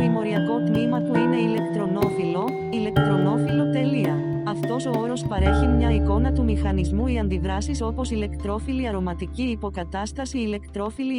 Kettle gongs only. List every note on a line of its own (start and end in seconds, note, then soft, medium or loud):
0.00 1.98 E3 medium
0.00 0.33 D4 medium
0.36 0.44 E4 medium
1.15 2.01 E4 medium
2.02 2.10 E4 soft
2.98 6.52 D3 medium
4.04 4.12 E4 soft
5.38 10.08 D2 loud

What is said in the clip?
ή μοριακό τμήμα που είναι ηλεκτρονόφυλλο, ηλεκτρονόφυλλο τελεία. Αυτός ο όρος παρέχει μια εικόνα του μηχανισμού ή αντιδράσεις όπως ηλεκτρόφυλλη αρωματική υποκατάσταση, ηλεκτρόφυλλη